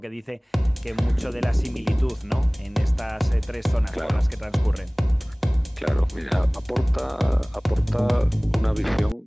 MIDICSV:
0, 0, Header, 1, 3, 480
1, 0, Start_track
1, 0, Tempo, 444444
1, 584, Time_signature, 4, 2, 24, 8
1, 9846, End_track
2, 0, Start_track
2, 0, Title_t, "Analog synth bass"
2, 0, Program_c, 0, 38
2, 8384, Note_on_c, 0, 33, 82
2, 8477, Note_off_c, 0, 33, 0
2, 8505, Note_on_c, 0, 33, 92
2, 8597, Note_off_c, 0, 33, 0
2, 8625, Note_on_c, 0, 45, 84
2, 8717, Note_off_c, 0, 45, 0
2, 8864, Note_on_c, 0, 33, 83
2, 8957, Note_off_c, 0, 33, 0
2, 8984, Note_on_c, 0, 33, 98
2, 9077, Note_off_c, 0, 33, 0
2, 9104, Note_on_c, 0, 33, 85
2, 9197, Note_off_c, 0, 33, 0
2, 9344, Note_on_c, 0, 33, 83
2, 9437, Note_off_c, 0, 33, 0
2, 9464, Note_on_c, 0, 33, 95
2, 9557, Note_off_c, 0, 33, 0
2, 9584, Note_on_c, 0, 33, 85
2, 9677, Note_off_c, 0, 33, 0
2, 9846, End_track
3, 0, Start_track
3, 0, Title_t, "Drums"
3, 584, Note_on_c, 9, 36, 104
3, 584, Note_on_c, 9, 42, 61
3, 692, Note_off_c, 9, 36, 0
3, 692, Note_off_c, 9, 42, 0
3, 704, Note_on_c, 9, 42, 36
3, 812, Note_off_c, 9, 42, 0
3, 824, Note_on_c, 9, 42, 83
3, 932, Note_off_c, 9, 42, 0
3, 944, Note_on_c, 9, 42, 35
3, 1052, Note_off_c, 9, 42, 0
3, 1064, Note_on_c, 9, 36, 103
3, 1064, Note_on_c, 9, 42, 62
3, 1172, Note_off_c, 9, 36, 0
3, 1172, Note_off_c, 9, 42, 0
3, 1184, Note_on_c, 9, 42, 36
3, 1292, Note_off_c, 9, 42, 0
3, 1304, Note_on_c, 9, 42, 84
3, 1412, Note_off_c, 9, 42, 0
3, 1423, Note_on_c, 9, 42, 37
3, 1531, Note_off_c, 9, 42, 0
3, 1543, Note_on_c, 9, 42, 59
3, 1544, Note_on_c, 9, 36, 107
3, 1651, Note_off_c, 9, 42, 0
3, 1652, Note_off_c, 9, 36, 0
3, 1664, Note_on_c, 9, 42, 36
3, 1772, Note_off_c, 9, 42, 0
3, 1784, Note_on_c, 9, 42, 88
3, 1892, Note_off_c, 9, 42, 0
3, 1904, Note_on_c, 9, 42, 36
3, 2012, Note_off_c, 9, 42, 0
3, 2024, Note_on_c, 9, 36, 106
3, 2024, Note_on_c, 9, 42, 61
3, 2132, Note_off_c, 9, 36, 0
3, 2132, Note_off_c, 9, 42, 0
3, 2144, Note_on_c, 9, 42, 37
3, 2252, Note_off_c, 9, 42, 0
3, 2264, Note_on_c, 9, 42, 86
3, 2372, Note_off_c, 9, 42, 0
3, 2384, Note_on_c, 9, 42, 38
3, 2492, Note_off_c, 9, 42, 0
3, 2504, Note_on_c, 9, 36, 111
3, 2504, Note_on_c, 9, 42, 60
3, 2612, Note_off_c, 9, 36, 0
3, 2612, Note_off_c, 9, 42, 0
3, 2623, Note_on_c, 9, 42, 35
3, 2731, Note_off_c, 9, 42, 0
3, 2743, Note_on_c, 9, 42, 81
3, 2851, Note_off_c, 9, 42, 0
3, 2863, Note_on_c, 9, 42, 35
3, 2971, Note_off_c, 9, 42, 0
3, 2983, Note_on_c, 9, 42, 60
3, 2984, Note_on_c, 9, 36, 111
3, 3091, Note_off_c, 9, 42, 0
3, 3092, Note_off_c, 9, 36, 0
3, 3103, Note_on_c, 9, 42, 35
3, 3211, Note_off_c, 9, 42, 0
3, 3223, Note_on_c, 9, 42, 82
3, 3331, Note_off_c, 9, 42, 0
3, 3343, Note_on_c, 9, 42, 37
3, 3451, Note_off_c, 9, 42, 0
3, 3463, Note_on_c, 9, 42, 58
3, 3464, Note_on_c, 9, 36, 113
3, 3571, Note_off_c, 9, 42, 0
3, 3572, Note_off_c, 9, 36, 0
3, 3583, Note_on_c, 9, 42, 36
3, 3691, Note_off_c, 9, 42, 0
3, 3703, Note_on_c, 9, 42, 85
3, 3811, Note_off_c, 9, 42, 0
3, 3823, Note_on_c, 9, 42, 35
3, 3931, Note_off_c, 9, 42, 0
3, 3943, Note_on_c, 9, 42, 59
3, 3944, Note_on_c, 9, 36, 107
3, 4051, Note_off_c, 9, 42, 0
3, 4052, Note_off_c, 9, 36, 0
3, 4063, Note_on_c, 9, 42, 37
3, 4171, Note_off_c, 9, 42, 0
3, 4183, Note_on_c, 9, 42, 81
3, 4291, Note_off_c, 9, 42, 0
3, 4303, Note_on_c, 9, 42, 37
3, 4411, Note_off_c, 9, 42, 0
3, 4423, Note_on_c, 9, 42, 58
3, 4424, Note_on_c, 9, 36, 113
3, 4531, Note_off_c, 9, 42, 0
3, 4532, Note_off_c, 9, 36, 0
3, 4543, Note_on_c, 9, 42, 34
3, 4651, Note_off_c, 9, 42, 0
3, 4663, Note_on_c, 9, 42, 80
3, 4771, Note_off_c, 9, 42, 0
3, 4783, Note_on_c, 9, 42, 34
3, 4891, Note_off_c, 9, 42, 0
3, 4903, Note_on_c, 9, 42, 57
3, 4904, Note_on_c, 9, 36, 112
3, 5011, Note_off_c, 9, 42, 0
3, 5012, Note_off_c, 9, 36, 0
3, 5023, Note_on_c, 9, 42, 34
3, 5131, Note_off_c, 9, 42, 0
3, 5143, Note_on_c, 9, 42, 82
3, 5251, Note_off_c, 9, 42, 0
3, 5263, Note_on_c, 9, 42, 35
3, 5371, Note_off_c, 9, 42, 0
3, 5383, Note_on_c, 9, 42, 57
3, 5384, Note_on_c, 9, 36, 114
3, 5491, Note_off_c, 9, 42, 0
3, 5492, Note_off_c, 9, 36, 0
3, 5504, Note_on_c, 9, 42, 35
3, 5612, Note_off_c, 9, 42, 0
3, 5624, Note_on_c, 9, 42, 83
3, 5732, Note_off_c, 9, 42, 0
3, 5744, Note_on_c, 9, 42, 33
3, 5852, Note_off_c, 9, 42, 0
3, 5864, Note_on_c, 9, 36, 110
3, 5864, Note_on_c, 9, 42, 57
3, 5972, Note_off_c, 9, 36, 0
3, 5972, Note_off_c, 9, 42, 0
3, 5984, Note_on_c, 9, 42, 35
3, 6092, Note_off_c, 9, 42, 0
3, 6104, Note_on_c, 9, 42, 81
3, 6212, Note_off_c, 9, 42, 0
3, 6224, Note_on_c, 9, 42, 35
3, 6332, Note_off_c, 9, 42, 0
3, 6344, Note_on_c, 9, 36, 113
3, 6344, Note_on_c, 9, 42, 57
3, 6452, Note_off_c, 9, 36, 0
3, 6452, Note_off_c, 9, 42, 0
3, 6464, Note_on_c, 9, 42, 33
3, 6572, Note_off_c, 9, 42, 0
3, 6584, Note_on_c, 9, 42, 80
3, 6692, Note_off_c, 9, 42, 0
3, 6705, Note_on_c, 9, 42, 34
3, 6813, Note_off_c, 9, 42, 0
3, 6824, Note_on_c, 9, 36, 113
3, 6825, Note_on_c, 9, 42, 57
3, 6932, Note_off_c, 9, 36, 0
3, 6933, Note_off_c, 9, 42, 0
3, 6945, Note_on_c, 9, 42, 34
3, 7053, Note_off_c, 9, 42, 0
3, 7064, Note_on_c, 9, 42, 80
3, 7172, Note_off_c, 9, 42, 0
3, 7185, Note_on_c, 9, 42, 35
3, 7293, Note_off_c, 9, 42, 0
3, 7304, Note_on_c, 9, 36, 113
3, 7304, Note_on_c, 9, 42, 57
3, 7412, Note_off_c, 9, 36, 0
3, 7412, Note_off_c, 9, 42, 0
3, 7424, Note_on_c, 9, 42, 34
3, 7532, Note_off_c, 9, 42, 0
3, 7544, Note_on_c, 9, 42, 82
3, 7652, Note_off_c, 9, 42, 0
3, 7664, Note_on_c, 9, 42, 33
3, 7772, Note_off_c, 9, 42, 0
3, 7784, Note_on_c, 9, 36, 114
3, 7784, Note_on_c, 9, 42, 55
3, 7892, Note_off_c, 9, 36, 0
3, 7892, Note_off_c, 9, 42, 0
3, 7904, Note_on_c, 9, 42, 34
3, 8012, Note_off_c, 9, 42, 0
3, 8024, Note_on_c, 9, 42, 78
3, 8132, Note_off_c, 9, 42, 0
3, 8145, Note_on_c, 9, 42, 36
3, 8253, Note_off_c, 9, 42, 0
3, 8264, Note_on_c, 9, 36, 104
3, 8264, Note_on_c, 9, 42, 58
3, 8372, Note_off_c, 9, 36, 0
3, 8372, Note_off_c, 9, 42, 0
3, 8384, Note_on_c, 9, 42, 34
3, 8492, Note_off_c, 9, 42, 0
3, 8504, Note_on_c, 9, 42, 82
3, 8612, Note_off_c, 9, 42, 0
3, 8624, Note_on_c, 9, 42, 34
3, 8732, Note_off_c, 9, 42, 0
3, 8744, Note_on_c, 9, 36, 111
3, 8744, Note_on_c, 9, 42, 57
3, 8852, Note_off_c, 9, 36, 0
3, 8852, Note_off_c, 9, 42, 0
3, 8864, Note_on_c, 9, 42, 33
3, 8972, Note_off_c, 9, 42, 0
3, 8984, Note_on_c, 9, 42, 80
3, 9092, Note_off_c, 9, 42, 0
3, 9104, Note_on_c, 9, 42, 36
3, 9212, Note_off_c, 9, 42, 0
3, 9224, Note_on_c, 9, 36, 110
3, 9224, Note_on_c, 9, 42, 58
3, 9332, Note_off_c, 9, 36, 0
3, 9332, Note_off_c, 9, 42, 0
3, 9344, Note_on_c, 9, 42, 35
3, 9452, Note_off_c, 9, 42, 0
3, 9464, Note_on_c, 9, 42, 82
3, 9572, Note_off_c, 9, 42, 0
3, 9584, Note_on_c, 9, 42, 35
3, 9692, Note_off_c, 9, 42, 0
3, 9704, Note_on_c, 9, 36, 107
3, 9704, Note_on_c, 9, 42, 58
3, 9812, Note_off_c, 9, 36, 0
3, 9812, Note_off_c, 9, 42, 0
3, 9846, End_track
0, 0, End_of_file